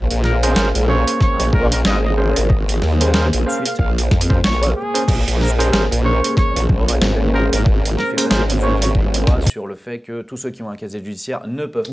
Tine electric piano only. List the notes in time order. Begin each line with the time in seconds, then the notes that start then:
0.43 C#4 G#4 A#4 C5
0.56 C#4 G#4 A#4 C5
0.88 C#4 G#4 A#4 C5
2.17 C#4 G#4 A#4 C5
3.01 C#4 G#4 A#4 C5
3.14 C#4 G#4 A#4 C5
3.46 C#4 G#4 A#4 C5
4.30 C#4 G#4 A#4 C5
4.94 C#4 G#4 A#4 C5
5.59 C#4 G#4 A#4 C5
5.72 C#4 G#4 A#4 C5
6.05 C#4 G#4 A#4 C5
7.34 C#4 G#4 A#4 C5
8.17 C#4 G#4 A#4 C5
8.30 C#4 G#4 A#4 C5
8.62 C#4 G#4 A#4 C5